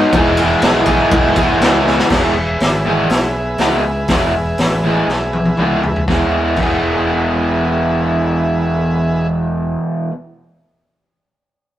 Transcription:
Already playing: overdriven electric guitar B2 F#3 B3 D#4 F#4
0.13 fingered electric bass E1, overdriven electric guitar E2 B2 E3 G#3 B3, transistor combo organ G#4 B4 E5, kick, ride
0.18 overdriven electric guitar G#4
0.37 overdriven electric guitar B3 G#4, ride
0.41 overdriven electric guitar E3 G#3
0.62 fingered electric bass B1, overdriven electric guitar E3 G#3 B3, snare, ride
0.66 overdriven electric guitar G#4
0.86 overdriven electric guitar B3 G#4, kick, ride
0.90 overdriven electric guitar E3 G#3
1.11 fingered electric bass B1, kick, ride
1.36 overdriven electric guitar B3 G#4, kick, ride
1.40 overdriven electric guitar E3 G#3
1.60 fingered electric bass C#2, overdriven electric guitar E2 B2 E3 G#3, snare, ride
1.65 overdriven electric guitar B3 G#4
1.87 snare
1.99 snare
2.10 fingered electric bass E1, overdriven electric guitar E2 B2 E3 G#3, transistor combo organ G#4 B4 E5, kick, snare, crash
2.15 overdriven electric guitar B3 G#4
2.60 fingered electric bass G#1, snare, open hi-hat
2.86 overdriven electric guitar E2 B2 E3 G#3 B3 G#4
3.10 fingered electric bass B1, snare, open hi-hat
3.58 fingered electric bass C#2, overdriven electric guitar E2 B2 E3 G#3, snare, open hi-hat
3.62 overdriven electric guitar B3 G#4
4.08 fingered electric bass E1, overdriven electric guitar E2 B2, kick, snare, open hi-hat
4.12 overdriven electric guitar E3 G#3 B3 G#4
4.58 fingered electric bass A1, snare, open hi-hat
4.84 overdriven electric guitar E2 B2 E3 G#3 B3 G#4
5.08 fingered electric bass B1, snare
5.33 high tom
5.45 high tom
5.57 fingered electric bass C#2, overdriven electric guitar E2 B2 E3, mid tom
5.61 overdriven electric guitar G#3 B3 G#4
5.83 floor tom
5.96 floor tom
6.08 fingered electric bass E1, overdriven electric guitar E2 B2 E3 G#3 B3, transistor combo organ G#4 B4 E5, kick, snare
6.12 overdriven electric guitar G#4
6.56 fingered electric bass E1, overdriven electric guitar E2 B2, kick, crash
6.61 overdriven electric guitar E3 G#3 B3 G#4

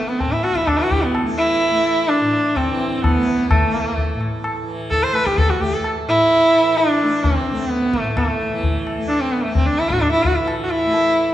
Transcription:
Already playing: tanpura A2 E3 A3
0.08 sarangi B3, tabla te
0.19 sarangi C4, tabla tin, tabla ge
0.25 tanpura A2
0.32 sarangi E4
0.43 sarangi F#4, tabla na
0.55 sarangi E4, tabla ke
0.67 sarangi D4, tabla na, tabla ge
0.73 tanpura E3
0.79 sarangi F#4
0.91 sarangi G4, tabla ge
1.02 sarangi B3
1.15 tabla na
1.23 tanpura A3
1.38 sarangi E4
1.62 tabla tin
1.71 tanpura A3
1.85 tabla na
2.08 sarangi D4, tabla tin
2.20 tanpura A2
2.56 sarangi C4, tabla na, tabla ge
2.69 tanpura E3
2.80 tabla te
2.97 sarangi C4
3.02 sarangi B3, tabla na, tabla ge
3.17 tanpura A3
3.27 tabla te
3.50 sarangi A3, tabla na, tabla ge
3.66 tanpura A3
3.98 tabla tin, tabla ge
4.15 tanpura A2
4.21 tabla na
4.44 tabla na
4.63 tanpura E3
4.90 sarangi A4, tabla tin, tabla ge
5.03 sarangi C5
5.12 tanpura A3, sarangi B4, tabla na
5.25 sarangi G4, tabla ke
5.37 sarangi A4, tabla na, tabla ge
5.49 sarangi F#4
5.60 tanpura A3, sarangi G4, tabla ge
5.73 sarangi A4
5.84 tabla na
6.08 tanpura A2, sarangi E4
6.30 tabla tin
6.54 tanpura E3, tabla na
6.77 sarangi D4, tabla tin
7.01 tanpura A3, tabla na
7.23 sarangi C4, tabla tin, tabla ge
7.51 tanpura A3
7.70 sarangi B3, tabla te
7.82 tabla te
7.93 tabla ke
8.00 tanpura A2, sarangi A3
8.05 tabla te
8.17 sarangi A3, tabla na, tabla ge
8.49 tanpura E3
8.63 tabla tin, tabla ge
8.87 tabla na
8.96 tanpura A3
9.08 sarangi D4, tabla na
9.20 sarangi C4
9.32 sarangi B3
9.43 sarangi A3, tanpura A3
9.55 sarangi C4, tabla tin, tabla ge
9.66 sarangi D4
9.79 sarangi E4, tabla na
9.89 tanpura A2, sarangi F#4, tabla ke
10.00 sarangi D4, tabla na, tabla ge
10.12 sarangi E4
10.23 sarangi F#4, tabla ge
10.35 tanpura E3, sarangi E4
10.48 tabla na
10.64 sarangi F#4
10.70 sarangi E4, tabla na
10.85 tanpura A3
10.94 tabla tin

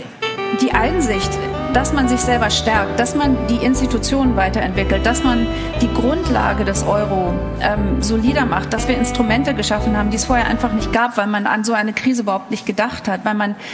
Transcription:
0.22 tenor saxophone A4
0.38 tenor saxophone G4
0.67 tenor saxophone F4
0.72 fingered electric bass G1, upright piano G2 G3 F#4 A4 B4, tonewheel organ G3 B3 A4 F#5, tenor saxophone F#4
1.13 tenor saxophone G4
1.23 fingered electric bass D2, upright piano F#4 G4 A4 D5
1.53 tenor saxophone D#4
1.72 fingered electric bass B1, upright piano B2 D#4 F#4 A4 B4, tonewheel organ F#3 B3 C4 A4
1.78 tonewheel organ D#4
2.04 tenor saxophone F#4
2.23 fingered electric bass D#2, upright piano D#4 F#4 A4 B4
2.53 tenor saxophone D4
2.74 fingered electric bass E2, tonewheel organ E3 B3 D4 G4, upright piano E3 D4 E4 G4 B4
3.24 fingered electric bass B1, upright piano D4 E4 G4 A4
3.73 fingered electric bass G1, upright piano G2 D4 F4 G4 B4, tonewheel organ F3 A#3 D4 G4
3.80 tonewheel organ B3
4.24 fingered electric bass B1, upright piano D4 F4 G4 A4
4.68 tenor saxophone D#4
4.73 fingered electric bass C2, upright piano C3 C4 E4 G4 B4, tonewheel organ E3 C4 G4 B4, tenor saxophone E4
5.25 fingered electric bass G1, upright piano C4 E4 G4 D5
5.73 fingered electric bass B1, upright piano C4 E4 G4 A4, tenor saxophone E4
6.23 fingered electric bass C#2, tenor saxophone C4, upright piano C4 E4 G4 B4
6.75 fingered electric bass D2, tonewheel organ D3 A3 C4 G4, upright piano D3 C4 D4 G4 A4, tenor saxophone D4
7.26 fingered electric bass A1, upright piano C4 D4 G4 C5
7.77 fingered electric bass C2, upright piano C4 D4 G4 A4
8.27 fingered electric bass D2, upright piano C4 D4 G4 A4
8.77 fingered electric bass G1, upright piano G2 B3 D4 E4 G4, tonewheel organ D3 G3 B3 D#4, tenor saxophone B3
8.83 tonewheel organ E4
9.28 fingered electric bass D2, upright piano B3 D4 E4 A4
9.78 fingered electric bass B1, upright piano B2 B3 D#4 F#4 A4, tonewheel organ D#3 A3 B3 F4, tenor saxophone B3
9.85 tonewheel organ F#4
10.23 tenor saxophone E4
10.28 fingered electric bass F#1, upright piano B3 D#4 F#4 B4, tenor saxophone D#4
10.78 fingered electric bass G1, upright piano G2 D4 E4 F#4 G4, tonewheel organ E3 G3 D4 F#5, tenor saxophone E4

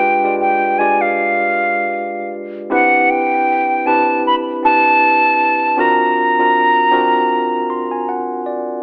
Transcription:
Already playing: tine electric piano G#3 D4 F4 G4 B4, flute G5
0.24 tine electric piano G#3 D4 F4 G4 D5
0.41 flute G5
0.79 tine electric piano G#3 D4 F4 G4 D5, flute G#5
1.01 flute F5
2.70 tine electric piano C4 D4 E4 G4 B4, flute F#5
3.10 flute G5
3.86 tine electric piano C4 D4 E4 G4 B4, flute A5
4.27 flute B5
4.63 tine electric piano C4 D4 E4 G4 B4, flute A5
5.77 tine electric piano C4 D4 F4 F#4 A#4, flute A#5
6.39 tine electric piano C4 D4 F4 F#4 A#4
6.91 tine electric piano C4 D4 F4 F#4 A#4
7.70 tine electric piano C6
7.91 tine electric piano G#5
8.09 tine electric piano F#5
8.46 tine electric piano D5

